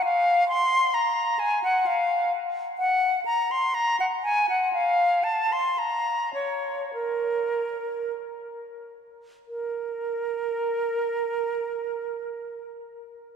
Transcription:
0.04 0.48 F5 medium
0.49 0.96 C6 medium
0.94 1.41 A#5 medium
1.39 1.62 G#5 medium
1.64 1.88 F#5 medium
1.86 2.32 F5 medium
2.78 3.21 F#5 loud
3.26 3.53 A#5 medium
3.51 3.76 C6 medium
3.74 3.98 A#5 loud
4.00 4.06 F#5 medium
4.23 4.47 G#5 medium
4.49 4.73 F#5 medium
4.73 5.25 F5 medium
5.24 5.54 A5 medium
5.52 5.80 C6 medium
5.78 6.33 A#5 medium
6.34 6.91 C#5 medium
6.94 8.13 A#4 medium
9.48 12.71 A#4 medium

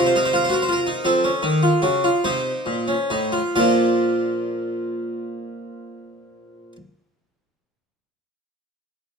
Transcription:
0.00 1.03 C3 medium
0.00 0.14 F4 medium
0.06 0.16 C5 medium
0.16 0.33 D#4 medium
0.16 0.25 A#4 medium
0.25 0.35 C5 medium
0.33 0.50 F4 medium
0.33 0.44 A#4 medium
0.44 0.54 C5 medium
0.49 0.68 F#4 medium
0.49 0.62 A#4 medium
0.62 0.72 C5 medium
0.69 0.87 F4 medium
0.69 1.05 A#4 medium
0.87 1.05 D#4 medium
1.05 1.29 F3 medium
1.05 1.24 C4 medium
1.05 2.21 A4 medium
1.24 1.43 C#4 medium
1.42 1.67 D#3 medium
1.42 1.62 D#4 medium
1.63 1.83 F4 medium
1.82 2.08 C#3 medium
1.82 2.02 F#4 medium
2.04 2.24 F4 medium
2.24 2.51 C3 medium
2.24 2.86 D#4 medium
2.24 3.51 C5 medium
2.66 2.93 A#2 medium
2.88 3.09 C#4 medium
3.10 3.38 A2 medium
3.10 3.32 D#4 medium
3.32 3.55 F4 medium
3.56 6.73 A#2 medium
3.56 6.76 F3 medium
3.56 6.76 A#3 medium
3.56 6.72 F4 medium
3.56 6.72 D5 medium

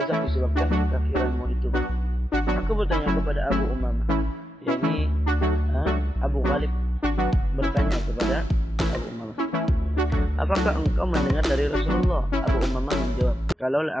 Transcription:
0.11 0.23 E3 medium
0.11 0.24 A3 medium
0.11 0.24 C#4 medium
0.11 0.24 E4 medium
0.27 1.11 D2 loud
0.55 0.62 D4 medium
0.55 0.62 F#4 loud
0.70 0.82 F#3 medium
0.70 0.83 A3 medium
0.70 0.83 D4 medium
0.70 0.83 F#4 medium
1.14 1.40 C#2 medium
1.14 1.26 F#3 medium
1.14 1.26 A3 medium
1.14 1.27 D4 medium
1.14 1.27 F#4 loud
1.44 1.82 B1 loud
1.73 1.85 F#3 medium
1.73 1.85 B3 medium
1.73 1.86 D4 medium
1.73 1.86 F#4 loud
1.89 2.26 B1 medium
2.32 2.57 G#1 loud
2.32 2.38 D4 medium
2.32 2.39 F#4 loud
2.46 2.59 F#3 medium
2.46 2.59 B3 medium
2.46 2.59 D4 medium
2.46 2.59 F#4 medium
2.62 2.99 F#1 loud
2.90 2.97 C#4 medium
2.90 2.98 E4 loud
3.06 3.43 F#1 loud
3.06 3.18 F#3 medium
3.06 3.18 A3 medium
3.06 3.18 C#4 medium
3.06 3.18 E4 medium
3.50 3.75 G#1 medium
3.50 3.62 F#3 medium
3.50 3.62 A3 medium
3.50 3.62 C#4 medium
3.50 3.62 E4 loud
3.80 4.29 A1 loud
4.08 4.20 E3 medium
4.08 4.21 A3 medium
4.08 4.21 C#4 medium
4.08 4.21 E4 loud
4.67 4.73 C#4 medium
4.67 4.74 E4 loud
4.82 4.94 E3 medium
4.82 4.94 A3 medium
4.82 4.94 C#4 medium
4.82 4.95 E4 medium
4.97 5.82 D2 loud
5.26 5.32 D4 medium
5.26 5.33 F#4 loud
5.41 5.53 F#3 medium
5.41 5.53 A3 medium
5.41 5.53 D4 medium
5.41 5.54 F#4 medium
5.85 6.10 C#2 medium
5.85 5.97 F#3 medium
5.85 5.97 A3 medium
5.85 5.98 D4 medium
5.85 5.98 F#4 loud
6.15 6.52 B1 loud
6.44 6.56 F#3 medium
6.44 6.56 B3 medium
6.44 6.56 D4 medium
6.44 6.57 F#4 medium
6.59 6.96 B1 medium
7.03 7.28 G#1 loud
7.03 7.09 D4 medium
7.03 7.09 F#4 loud
7.17 7.29 F#3 medium
7.17 7.29 B3 medium
7.17 7.30 D4 medium
7.17 7.30 F#4 medium
7.33 7.70 F#1 loud
7.33 kick loud
7.61 7.67 C#4 medium
7.61 7.68 E4 loud
7.76 8.14 F#1 loud
7.76 7.88 F#3 medium
7.76 7.88 A3 medium
7.76 7.89 C#4 medium
7.76 7.89 E4 medium
7.76 kick loud
7.92 snare medium
8.20 8.46 G#1 medium
8.20 8.32 F#3 medium
8.20 8.33 A3 medium
8.20 8.33 C#4 medium
8.20 8.33 E4 loud
8.20 snare loud
8.50 9.00 A1 loud
8.50 kick loud
8.79 8.91 E3 medium
8.79 8.91 A3 medium
8.79 8.92 C#4 medium
8.79 8.92 E4 medium
8.79 kick medium
8.79 snare loud
8.95 cross-stick medium
9.38 9.44 C#4 medium
9.38 9.45 E4 loud
9.52 9.65 E3 medium
9.52 9.65 A3 medium
9.52 9.65 C#4 medium
9.52 9.65 E4 loud
9.68 10.52 D2 loud
9.68 kick loud
9.96 10.03 D4 medium
9.96 10.04 F#4 loud
10.11 10.23 F#3 medium
10.11 10.24 A3 medium
10.11 10.24 D4 medium
10.11 10.24 F#4 medium
10.11 kick loud
10.56 10.81 C#2 medium
10.56 10.68 F#3 medium
10.56 10.68 A3 medium
10.56 10.68 D4 medium
10.56 10.68 F#4 loud
10.56 snare loud
10.86 11.23 B1 medium
10.86 kick loud
11.14 11.26 F#3 medium
11.14 11.27 B3 medium
11.14 11.27 D4 medium
11.14 11.27 F#4 medium
11.14 snare medium
11.30 11.67 B1 medium
11.30 kick loud
11.30 cross-stick medium
11.44 snare loud
11.73 11.99 G#1 loud
11.73 11.79 D4 medium
11.73 11.80 F#4 loud
11.88 12.00 F#3 medium
11.88 12.00 B3 medium
11.88 12.00 D4 medium
11.88 12.01 F#4 medium
12.03 12.41 F#1 loud
12.03 kick loud
12.32 12.38 C#4 medium
12.32 12.39 E4 loud
12.47 12.85 F#1 loud
12.47 12.59 F#3 medium
12.47 12.59 A3 medium
12.47 12.59 C#4 medium
12.47 12.59 E4 loud
12.47 kick loud
12.62 snare medium
12.91 13.16 G#1 medium
12.91 13.03 F#3 medium
12.91 13.03 A3 medium
12.91 13.03 C#4 medium
12.91 13.03 E4 loud
12.91 snare loud
13.21 13.52 A1 loud
13.21 kick loud

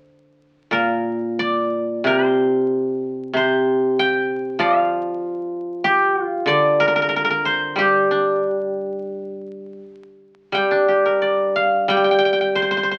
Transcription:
0.00 0.68 C5 medium
0.71 2.04 A#2 soft
0.71 2.07 A#4 medium
1.39 3.24 D5 medium
2.04 3.32 C3 medium
2.04 2.25 A#4 medium
2.25 3.36 C5 medium
3.33 4.60 C3 medium
3.33 5.35 C5 medium
3.99 5.55 G5 medium
4.59 6.48 F3 medium
4.59 6.27 F5 medium
5.84 6.23 G4 medium
6.23 7.78 F4 medium
6.46 8.42 D3 medium
6.46 8.32 D5 medium
6.80 6.87 A#4 medium
6.88 6.95 A#4 medium
6.96 7.02 A#4 medium
7.02 7.08 A#4 medium
7.09 7.16 A#4 medium
7.16 7.24 A#4 medium
7.25 7.30 A#4 medium
7.30 9.43 A#4 medium
7.45 9.43 C5 medium
7.76 9.79 G3 medium
7.76 10.14 G4 medium
8.11 9.44 D4 soft
10.52 11.87 G3 medium
10.52 11.89 G5 medium
10.71 12.06 D4 soft
10.88 12.23 G4 soft
11.06 12.39 A#4 soft
11.22 12.55 D5 soft
11.56 12.98 F5 medium
11.88 12.98 G3 medium
11.88 11.96 G5 medium
11.97 12.04 G5 medium
12.04 12.11 G5 medium
12.11 12.18 G5 medium
12.19 12.25 G5 medium
12.25 12.32 G5 medium
12.33 12.40 G5 medium
12.41 12.98 G5 medium
12.55 12.62 C5 medium
12.62 12.70 C5 medium
12.71 12.77 C5 medium
12.77 12.83 C5 medium
12.83 12.91 C5 medium
12.91 12.98 C5 medium

